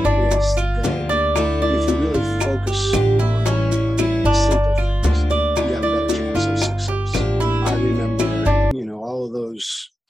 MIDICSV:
0, 0, Header, 1, 6, 480
1, 0, Start_track
1, 0, Tempo, 525855
1, 1241, Time_signature, 4, 2, 24, 8
1, 7953, End_track
2, 0, Start_track
2, 0, Title_t, "Cuban tres"
2, 0, Program_c, 0, 25
2, 45, Note_on_c, 0, 62, 85
2, 509, Note_off_c, 0, 62, 0
2, 517, Note_on_c, 0, 65, 69
2, 985, Note_off_c, 0, 65, 0
2, 998, Note_on_c, 0, 74, 83
2, 1465, Note_off_c, 0, 74, 0
2, 1476, Note_on_c, 0, 74, 72
2, 1945, Note_off_c, 0, 74, 0
2, 1957, Note_on_c, 0, 65, 76
2, 2425, Note_off_c, 0, 65, 0
2, 2437, Note_on_c, 0, 67, 72
2, 2905, Note_off_c, 0, 67, 0
2, 2914, Note_on_c, 0, 64, 75
2, 3151, Note_off_c, 0, 64, 0
2, 3157, Note_on_c, 0, 61, 81
2, 3625, Note_off_c, 0, 61, 0
2, 3641, Note_on_c, 0, 64, 70
2, 3875, Note_off_c, 0, 64, 0
2, 3883, Note_on_c, 0, 62, 90
2, 4348, Note_off_c, 0, 62, 0
2, 4363, Note_on_c, 0, 65, 69
2, 4828, Note_off_c, 0, 65, 0
2, 4843, Note_on_c, 0, 74, 75
2, 5308, Note_off_c, 0, 74, 0
2, 5319, Note_on_c, 0, 74, 71
2, 5787, Note_off_c, 0, 74, 0
2, 5798, Note_on_c, 0, 65, 72
2, 6266, Note_off_c, 0, 65, 0
2, 6280, Note_on_c, 0, 67, 69
2, 6747, Note_off_c, 0, 67, 0
2, 6757, Note_on_c, 0, 64, 78
2, 6993, Note_off_c, 0, 64, 0
2, 6994, Note_on_c, 0, 61, 80
2, 7464, Note_off_c, 0, 61, 0
2, 7479, Note_on_c, 0, 64, 66
2, 7714, Note_off_c, 0, 64, 0
2, 7725, Note_on_c, 0, 62, 81
2, 7953, Note_off_c, 0, 62, 0
2, 7953, End_track
3, 0, Start_track
3, 0, Title_t, "Steel-string acoustic guitar"
3, 0, Program_c, 1, 25
3, 47, Note_on_c, 1, 64, 44
3, 58, Note_on_c, 1, 61, 45
3, 69, Note_on_c, 1, 55, 40
3, 274, Note_off_c, 1, 64, 0
3, 280, Note_off_c, 1, 61, 0
3, 285, Note_off_c, 1, 55, 0
3, 760, Note_on_c, 1, 50, 77
3, 764, Note_on_c, 1, 53, 74
3, 771, Note_on_c, 1, 58, 76
3, 777, Note_on_c, 1, 62, 79
3, 779, Note_on_c, 1, 67, 84
3, 987, Note_off_c, 1, 67, 0
3, 991, Note_off_c, 1, 50, 0
3, 993, Note_off_c, 1, 53, 0
3, 997, Note_off_c, 1, 58, 0
3, 998, Note_on_c, 1, 67, 47
3, 999, Note_off_c, 1, 62, 0
3, 1012, Note_on_c, 1, 62, 44
3, 1019, Note_on_c, 1, 58, 46
3, 1230, Note_off_c, 1, 67, 0
3, 1237, Note_off_c, 1, 62, 0
3, 1240, Note_on_c, 1, 50, 78
3, 1241, Note_off_c, 1, 58, 0
3, 1248, Note_on_c, 1, 57, 83
3, 1255, Note_on_c, 1, 62, 83
3, 1260, Note_on_c, 1, 64, 85
3, 1467, Note_off_c, 1, 64, 0
3, 1471, Note_off_c, 1, 50, 0
3, 1475, Note_off_c, 1, 57, 0
3, 1476, Note_off_c, 1, 62, 0
3, 1478, Note_on_c, 1, 64, 54
3, 1487, Note_on_c, 1, 62, 45
3, 1499, Note_on_c, 1, 57, 45
3, 1705, Note_on_c, 1, 50, 70
3, 1707, Note_off_c, 1, 57, 0
3, 1710, Note_off_c, 1, 64, 0
3, 1712, Note_off_c, 1, 62, 0
3, 1718, Note_on_c, 1, 57, 77
3, 1723, Note_on_c, 1, 62, 76
3, 1727, Note_on_c, 1, 64, 76
3, 1940, Note_off_c, 1, 64, 0
3, 1944, Note_off_c, 1, 50, 0
3, 1948, Note_off_c, 1, 62, 0
3, 1950, Note_off_c, 1, 57, 0
3, 1951, Note_on_c, 1, 64, 50
3, 1959, Note_on_c, 1, 62, 47
3, 1970, Note_on_c, 1, 57, 45
3, 2187, Note_off_c, 1, 64, 0
3, 2191, Note_off_c, 1, 62, 0
3, 2196, Note_off_c, 1, 57, 0
3, 2678, Note_on_c, 1, 50, 74
3, 2685, Note_on_c, 1, 53, 67
3, 2689, Note_on_c, 1, 58, 77
3, 2696, Note_on_c, 1, 62, 77
3, 2700, Note_on_c, 1, 67, 88
3, 2898, Note_off_c, 1, 67, 0
3, 2909, Note_on_c, 1, 67, 48
3, 2910, Note_off_c, 1, 50, 0
3, 2914, Note_off_c, 1, 53, 0
3, 2915, Note_off_c, 1, 62, 0
3, 2916, Note_off_c, 1, 58, 0
3, 2926, Note_on_c, 1, 62, 44
3, 2933, Note_on_c, 1, 58, 41
3, 3146, Note_off_c, 1, 67, 0
3, 3152, Note_on_c, 1, 52, 75
3, 3155, Note_off_c, 1, 62, 0
3, 3156, Note_off_c, 1, 58, 0
3, 3159, Note_on_c, 1, 55, 75
3, 3169, Note_on_c, 1, 61, 81
3, 3174, Note_on_c, 1, 64, 82
3, 3378, Note_off_c, 1, 64, 0
3, 3388, Note_off_c, 1, 52, 0
3, 3389, Note_on_c, 1, 64, 56
3, 3391, Note_off_c, 1, 55, 0
3, 3392, Note_off_c, 1, 61, 0
3, 3402, Note_on_c, 1, 61, 46
3, 3413, Note_on_c, 1, 55, 43
3, 3626, Note_off_c, 1, 64, 0
3, 3627, Note_off_c, 1, 55, 0
3, 3628, Note_on_c, 1, 52, 76
3, 3633, Note_off_c, 1, 61, 0
3, 3638, Note_on_c, 1, 55, 75
3, 3644, Note_on_c, 1, 61, 82
3, 3649, Note_on_c, 1, 64, 80
3, 3865, Note_off_c, 1, 52, 0
3, 3868, Note_off_c, 1, 64, 0
3, 3871, Note_off_c, 1, 55, 0
3, 3874, Note_off_c, 1, 61, 0
3, 3878, Note_on_c, 1, 64, 45
3, 3888, Note_on_c, 1, 61, 43
3, 3901, Note_on_c, 1, 55, 40
3, 4111, Note_off_c, 1, 64, 0
3, 4115, Note_off_c, 1, 55, 0
3, 4116, Note_off_c, 1, 61, 0
3, 4597, Note_on_c, 1, 50, 77
3, 4604, Note_on_c, 1, 53, 68
3, 4609, Note_on_c, 1, 58, 72
3, 4613, Note_on_c, 1, 62, 78
3, 4616, Note_on_c, 1, 67, 75
3, 4824, Note_off_c, 1, 67, 0
3, 4830, Note_off_c, 1, 50, 0
3, 4834, Note_off_c, 1, 53, 0
3, 4834, Note_off_c, 1, 62, 0
3, 4834, Note_on_c, 1, 67, 46
3, 4836, Note_off_c, 1, 58, 0
3, 4845, Note_on_c, 1, 62, 47
3, 4853, Note_on_c, 1, 58, 43
3, 5069, Note_off_c, 1, 67, 0
3, 5071, Note_on_c, 1, 50, 74
3, 5074, Note_off_c, 1, 58, 0
3, 5074, Note_off_c, 1, 62, 0
3, 5078, Note_on_c, 1, 57, 70
3, 5085, Note_on_c, 1, 62, 77
3, 5091, Note_on_c, 1, 64, 82
3, 5303, Note_off_c, 1, 64, 0
3, 5307, Note_off_c, 1, 50, 0
3, 5310, Note_off_c, 1, 62, 0
3, 5311, Note_off_c, 1, 57, 0
3, 5314, Note_on_c, 1, 64, 53
3, 5321, Note_on_c, 1, 62, 47
3, 5333, Note_on_c, 1, 57, 40
3, 5548, Note_off_c, 1, 64, 0
3, 5550, Note_off_c, 1, 57, 0
3, 5551, Note_on_c, 1, 50, 65
3, 5552, Note_off_c, 1, 62, 0
3, 5561, Note_on_c, 1, 57, 82
3, 5568, Note_on_c, 1, 62, 79
3, 5572, Note_on_c, 1, 64, 79
3, 5784, Note_off_c, 1, 64, 0
3, 5787, Note_off_c, 1, 50, 0
3, 5792, Note_off_c, 1, 57, 0
3, 5793, Note_off_c, 1, 62, 0
3, 5795, Note_on_c, 1, 64, 50
3, 5803, Note_on_c, 1, 62, 43
3, 5813, Note_on_c, 1, 57, 39
3, 6029, Note_off_c, 1, 64, 0
3, 6030, Note_off_c, 1, 62, 0
3, 6037, Note_off_c, 1, 57, 0
3, 6509, Note_on_c, 1, 50, 65
3, 6518, Note_on_c, 1, 53, 77
3, 6519, Note_on_c, 1, 58, 80
3, 6525, Note_on_c, 1, 62, 80
3, 6531, Note_on_c, 1, 67, 83
3, 6743, Note_off_c, 1, 67, 0
3, 6746, Note_off_c, 1, 50, 0
3, 6751, Note_off_c, 1, 53, 0
3, 6751, Note_off_c, 1, 58, 0
3, 6754, Note_off_c, 1, 62, 0
3, 6754, Note_on_c, 1, 67, 44
3, 6771, Note_on_c, 1, 62, 44
3, 6779, Note_on_c, 1, 58, 40
3, 6988, Note_on_c, 1, 52, 69
3, 6989, Note_off_c, 1, 67, 0
3, 6997, Note_off_c, 1, 58, 0
3, 6997, Note_off_c, 1, 62, 0
3, 7001, Note_on_c, 1, 55, 76
3, 7007, Note_on_c, 1, 61, 80
3, 7014, Note_on_c, 1, 64, 85
3, 7224, Note_off_c, 1, 64, 0
3, 7226, Note_off_c, 1, 52, 0
3, 7232, Note_off_c, 1, 55, 0
3, 7235, Note_off_c, 1, 61, 0
3, 7235, Note_on_c, 1, 64, 47
3, 7250, Note_on_c, 1, 61, 45
3, 7259, Note_on_c, 1, 55, 43
3, 7469, Note_off_c, 1, 64, 0
3, 7471, Note_off_c, 1, 55, 0
3, 7476, Note_on_c, 1, 52, 72
3, 7477, Note_off_c, 1, 61, 0
3, 7481, Note_on_c, 1, 55, 72
3, 7489, Note_on_c, 1, 61, 83
3, 7496, Note_on_c, 1, 64, 73
3, 7703, Note_off_c, 1, 64, 0
3, 7709, Note_off_c, 1, 52, 0
3, 7712, Note_off_c, 1, 55, 0
3, 7712, Note_off_c, 1, 61, 0
3, 7714, Note_on_c, 1, 64, 46
3, 7723, Note_on_c, 1, 61, 42
3, 7735, Note_on_c, 1, 55, 41
3, 7948, Note_off_c, 1, 64, 0
3, 7953, Note_off_c, 1, 55, 0
3, 7953, Note_off_c, 1, 61, 0
3, 7953, End_track
4, 0, Start_track
4, 0, Title_t, "Upright bass"
4, 0, Program_c, 2, 32
4, 40, Note_on_c, 2, 31, 98
4, 724, Note_off_c, 2, 31, 0
4, 760, Note_on_c, 2, 38, 96
4, 1901, Note_off_c, 2, 38, 0
4, 1959, Note_on_c, 2, 31, 93
4, 2644, Note_off_c, 2, 31, 0
4, 2676, Note_on_c, 2, 33, 89
4, 3819, Note_off_c, 2, 33, 0
4, 3872, Note_on_c, 2, 31, 94
4, 4561, Note_off_c, 2, 31, 0
4, 4589, Note_on_c, 2, 38, 85
4, 5735, Note_off_c, 2, 38, 0
4, 5793, Note_on_c, 2, 31, 94
4, 6481, Note_off_c, 2, 31, 0
4, 6519, Note_on_c, 2, 33, 89
4, 7660, Note_off_c, 2, 33, 0
4, 7719, Note_on_c, 2, 31, 100
4, 7953, Note_off_c, 2, 31, 0
4, 7953, End_track
5, 0, Start_track
5, 0, Title_t, "Muted steel-string acoustic guitar strokes"
5, 282, Note_on_c, 9, 29, 64
5, 373, Note_off_c, 9, 29, 0
5, 2194, Note_on_c, 9, 29, 60
5, 2285, Note_off_c, 9, 29, 0
5, 4114, Note_on_c, 9, 29, 62
5, 4205, Note_off_c, 9, 29, 0
5, 6033, Note_on_c, 9, 29, 62
5, 6124, Note_off_c, 9, 29, 0
5, 7953, End_track
6, 0, Start_track
6, 0, Title_t, "Drums"
6, 47, Note_on_c, 9, 70, 27
6, 52, Note_on_c, 9, 60, 35
6, 139, Note_off_c, 9, 70, 0
6, 143, Note_off_c, 9, 60, 0
6, 283, Note_on_c, 9, 70, 75
6, 288, Note_on_c, 9, 60, 71
6, 374, Note_off_c, 9, 70, 0
6, 379, Note_off_c, 9, 60, 0
6, 525, Note_on_c, 9, 70, 64
6, 525, Note_on_c, 9, 75, 63
6, 526, Note_on_c, 9, 60, 36
6, 616, Note_off_c, 9, 70, 0
6, 616, Note_off_c, 9, 75, 0
6, 618, Note_off_c, 9, 60, 0
6, 768, Note_on_c, 9, 70, 68
6, 770, Note_on_c, 9, 60, 34
6, 770, Note_on_c, 9, 61, 86
6, 859, Note_off_c, 9, 70, 0
6, 861, Note_off_c, 9, 60, 0
6, 861, Note_off_c, 9, 61, 0
6, 1005, Note_on_c, 9, 60, 36
6, 1010, Note_on_c, 9, 70, 29
6, 1096, Note_off_c, 9, 60, 0
6, 1101, Note_off_c, 9, 70, 0
6, 1238, Note_on_c, 9, 60, 72
6, 1239, Note_on_c, 9, 75, 62
6, 1242, Note_on_c, 9, 70, 68
6, 1329, Note_off_c, 9, 60, 0
6, 1330, Note_off_c, 9, 75, 0
6, 1333, Note_off_c, 9, 70, 0
6, 1717, Note_on_c, 9, 60, 61
6, 1717, Note_on_c, 9, 70, 73
6, 1808, Note_off_c, 9, 60, 0
6, 1808, Note_off_c, 9, 70, 0
6, 1958, Note_on_c, 9, 70, 31
6, 1963, Note_on_c, 9, 60, 34
6, 2049, Note_off_c, 9, 70, 0
6, 2054, Note_off_c, 9, 60, 0
6, 2195, Note_on_c, 9, 75, 68
6, 2197, Note_on_c, 9, 70, 73
6, 2201, Note_on_c, 9, 60, 71
6, 2286, Note_off_c, 9, 75, 0
6, 2289, Note_off_c, 9, 70, 0
6, 2292, Note_off_c, 9, 60, 0
6, 2439, Note_on_c, 9, 70, 60
6, 2441, Note_on_c, 9, 60, 36
6, 2531, Note_off_c, 9, 70, 0
6, 2532, Note_off_c, 9, 60, 0
6, 2677, Note_on_c, 9, 75, 65
6, 2678, Note_on_c, 9, 60, 33
6, 2678, Note_on_c, 9, 61, 82
6, 2679, Note_on_c, 9, 70, 73
6, 2769, Note_off_c, 9, 60, 0
6, 2769, Note_off_c, 9, 61, 0
6, 2769, Note_off_c, 9, 75, 0
6, 2770, Note_off_c, 9, 70, 0
6, 2916, Note_on_c, 9, 60, 37
6, 2916, Note_on_c, 9, 70, 28
6, 3007, Note_off_c, 9, 60, 0
6, 3007, Note_off_c, 9, 70, 0
6, 3156, Note_on_c, 9, 60, 71
6, 3158, Note_on_c, 9, 70, 69
6, 3247, Note_off_c, 9, 60, 0
6, 3250, Note_off_c, 9, 70, 0
6, 3391, Note_on_c, 9, 70, 63
6, 3483, Note_off_c, 9, 70, 0
6, 3634, Note_on_c, 9, 70, 75
6, 3641, Note_on_c, 9, 75, 65
6, 3646, Note_on_c, 9, 60, 61
6, 3726, Note_off_c, 9, 70, 0
6, 3732, Note_off_c, 9, 75, 0
6, 3737, Note_off_c, 9, 60, 0
6, 3880, Note_on_c, 9, 70, 29
6, 3881, Note_on_c, 9, 60, 33
6, 3971, Note_off_c, 9, 70, 0
6, 3973, Note_off_c, 9, 60, 0
6, 4117, Note_on_c, 9, 70, 69
6, 4123, Note_on_c, 9, 60, 70
6, 4208, Note_off_c, 9, 70, 0
6, 4214, Note_off_c, 9, 60, 0
6, 4361, Note_on_c, 9, 75, 63
6, 4365, Note_on_c, 9, 60, 33
6, 4452, Note_off_c, 9, 75, 0
6, 4457, Note_off_c, 9, 60, 0
6, 4593, Note_on_c, 9, 70, 72
6, 4605, Note_on_c, 9, 60, 34
6, 4605, Note_on_c, 9, 61, 81
6, 4684, Note_off_c, 9, 70, 0
6, 4696, Note_off_c, 9, 60, 0
6, 4696, Note_off_c, 9, 61, 0
6, 4839, Note_on_c, 9, 70, 28
6, 4844, Note_on_c, 9, 60, 33
6, 4930, Note_off_c, 9, 70, 0
6, 4935, Note_off_c, 9, 60, 0
6, 5079, Note_on_c, 9, 70, 69
6, 5083, Note_on_c, 9, 60, 71
6, 5084, Note_on_c, 9, 75, 58
6, 5170, Note_off_c, 9, 70, 0
6, 5174, Note_off_c, 9, 60, 0
6, 5176, Note_off_c, 9, 75, 0
6, 5559, Note_on_c, 9, 70, 74
6, 5562, Note_on_c, 9, 60, 60
6, 5650, Note_off_c, 9, 70, 0
6, 5653, Note_off_c, 9, 60, 0
6, 5798, Note_on_c, 9, 70, 28
6, 5800, Note_on_c, 9, 60, 34
6, 5889, Note_off_c, 9, 70, 0
6, 5892, Note_off_c, 9, 60, 0
6, 6038, Note_on_c, 9, 75, 70
6, 6040, Note_on_c, 9, 60, 69
6, 6045, Note_on_c, 9, 70, 70
6, 6130, Note_off_c, 9, 75, 0
6, 6131, Note_off_c, 9, 60, 0
6, 6136, Note_off_c, 9, 70, 0
6, 6278, Note_on_c, 9, 60, 35
6, 6369, Note_off_c, 9, 60, 0
6, 6514, Note_on_c, 9, 75, 65
6, 6521, Note_on_c, 9, 70, 69
6, 6523, Note_on_c, 9, 60, 36
6, 6523, Note_on_c, 9, 61, 78
6, 6606, Note_off_c, 9, 75, 0
6, 6613, Note_off_c, 9, 70, 0
6, 6614, Note_off_c, 9, 60, 0
6, 6614, Note_off_c, 9, 61, 0
6, 6759, Note_on_c, 9, 60, 36
6, 6763, Note_on_c, 9, 70, 30
6, 6851, Note_off_c, 9, 60, 0
6, 6854, Note_off_c, 9, 70, 0
6, 6997, Note_on_c, 9, 60, 67
6, 6998, Note_on_c, 9, 70, 72
6, 7088, Note_off_c, 9, 60, 0
6, 7089, Note_off_c, 9, 70, 0
6, 7477, Note_on_c, 9, 70, 72
6, 7481, Note_on_c, 9, 60, 58
6, 7487, Note_on_c, 9, 75, 61
6, 7568, Note_off_c, 9, 70, 0
6, 7572, Note_off_c, 9, 60, 0
6, 7578, Note_off_c, 9, 75, 0
6, 7716, Note_on_c, 9, 70, 29
6, 7720, Note_on_c, 9, 60, 32
6, 7807, Note_off_c, 9, 70, 0
6, 7811, Note_off_c, 9, 60, 0
6, 7953, End_track
0, 0, End_of_file